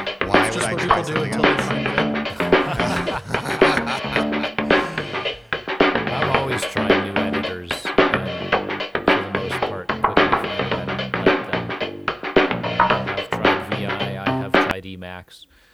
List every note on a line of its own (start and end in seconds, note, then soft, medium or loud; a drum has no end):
0.07 closed hi-hat medium
0.21 0.32 G1 medium
0.21 kick medium
0.34 snare loud
0.34 closed hi-hat medium
0.61 0.90 F1 medium
0.61 kick medium
0.61 closed hi-hat medium
0.77 snare soft
0.89 1.03 G1 loud
0.89 closed hi-hat medium
1.16 1.29 C2 medium
1.16 kick medium
1.16 closed hi-hat medium
1.32 1.42 D2 medium
1.43 snare loud
1.43 closed hi-hat loud
1.59 1.69 C2 medium
1.59 kick loud
1.59 snare soft
1.71 1.84 D2 medium
1.71 kick medium
1.71 open hi-hat medium
1.86 1.96 C#2 medium
1.86 kick medium
1.86 snare soft
1.98 2.21 D2 loud
1.98 kick loud
1.98 closed hi-hat loud
2.14 snare soft
2.25 closed hi-hat medium
2.40 2.51 F2 medium
2.40 kick medium
2.40 snare soft
2.52 snare loud
2.52 closed hi-hat medium
2.79 3.03 F2 medium
2.79 kick medium
2.79 snare soft
2.79 closed hi-hat medium
2.95 snare soft
3.07 closed hi-hat medium
3.34 kick medium
3.34 closed hi-hat medium
3.49 snare soft
3.61 muted fingered electric bass stroke soft
3.61 snare loud
3.61 closed hi-hat loud
3.77 3.88 D#2 medium
3.77 kick loud
3.89 open hi-hat medium
4.04 4.15 C#2 medium
4.16 4.40 D2 loud
4.16 kick loud
4.16 closed hi-hat loud
4.32 snare soft
4.43 closed hi-hat medium
4.58 4.69 D2 medium
4.58 kick loud
4.70 snare loud
4.70 closed hi-hat medium
4.98 5.21 G1 medium
4.98 kick medium
4.98 open hi-hat medium
5.13 snare soft
5.25 closed hi-hat medium
5.53 kick medium
5.53 closed hi-hat medium
5.68 snare soft
5.80 snare loud
5.80 closed hi-hat loud
5.95 6.06 A1 medium
5.95 kick loud
5.95 snare soft
6.07 6.22 F1 medium
6.07 kick medium
6.07 open hi-hat medium
6.22 6.33 F#1 medium
6.22 kick medium
6.22 snare soft
6.34 6.58 G1 loud
6.34 kick loud
6.34 closed hi-hat loud
6.51 snare soft
6.62 closed hi-hat medium
6.77 6.88 D2 medium
6.77 kick loud
6.77 snare soft
6.90 snare loud
6.90 closed hi-hat loud
7.16 7.40 D2 loud
7.16 kick medium
7.16 snare soft
7.16 closed hi-hat medium
7.32 snare soft
7.43 closed hi-hat medium
7.71 kick medium
7.71 closed hi-hat medium
7.85 snare soft
7.98 muted fingered electric bass stroke soft
7.98 snare loud
7.98 closed hi-hat loud
8.14 8.24 C2 medium
8.14 kick loud
8.26 open hi-hat medium
8.40 8.51 F#1 medium
8.52 8.77 G1 loud
8.52 kick loud
8.52 closed hi-hat loud
8.69 snare soft
8.80 closed hi-hat medium
8.95 9.05 G1 medium
8.95 kick medium
9.08 snare loud
9.08 closed hi-hat medium
9.35 9.58 F1 medium
9.35 kick medium
9.35 open hi-hat medium
9.51 snare soft
9.62 9.75 G1 loud
9.62 closed hi-hat medium
9.89 10.04 F1 loud
9.89 kick medium
9.89 closed hi-hat medium
10.04 10.14 G1 loud
10.16 10.33 F1 loud
10.16 snare loud
10.16 closed hi-hat loud
10.32 10.43 G1 medium
10.32 kick loud
10.32 snare soft
10.44 kick medium
10.44 open hi-hat medium
10.59 10.70 C2 medium
10.59 kick medium
10.59 snare soft
10.71 11.09 C2 loud
10.71 kick loud
10.71 closed hi-hat loud
10.88 snare soft
10.99 closed hi-hat medium
11.14 11.24 A#1 medium
11.14 kick medium
11.14 snare soft
11.26 snare loud
11.26 closed hi-hat medium
11.41 muted fingered electric bass stroke soft
11.53 11.67 A#1 medium
11.53 kick medium
11.53 snare soft
11.53 closed hi-hat medium
11.69 snare soft
11.81 12.05 G1 loud
11.81 closed hi-hat medium
12.08 kick medium
12.08 closed hi-hat medium
12.23 snare soft
12.36 snare loud
12.36 closed hi-hat loud
12.51 12.62 A#1 medium
12.51 kick loud
12.63 12.79 A#1 medium
12.63 open hi-hat medium
12.79 12.89 B1 medium
12.90 13.03 C2 loud
12.90 kick loud
12.90 closed hi-hat loud
13.06 snare soft
13.17 closed hi-hat medium
13.32 13.43 A#1 medium
13.32 kick medium
13.45 snare medium
13.45 closed hi-hat medium
13.61 muted fingered electric bass stroke soft
13.72 13.85 C2 medium
13.72 kick medium
13.72 closed hi-hat medium
13.88 snare soft
14.00 14.13 C2 loud
14.00 closed hi-hat medium
14.26 14.40 C3 loud
14.26 kick medium
14.26 closed hi-hat medium
14.54 snare loud
14.54 closed hi-hat medium